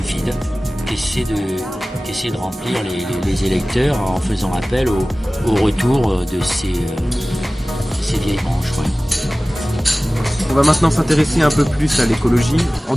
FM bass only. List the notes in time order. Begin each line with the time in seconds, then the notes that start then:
1.02 D#1
4.77 D#1
5.24 D#1
6.41 F#1
8.52 D#1
8.99 D#1
10.49 C#2
12.27 D#1
12.74 D#1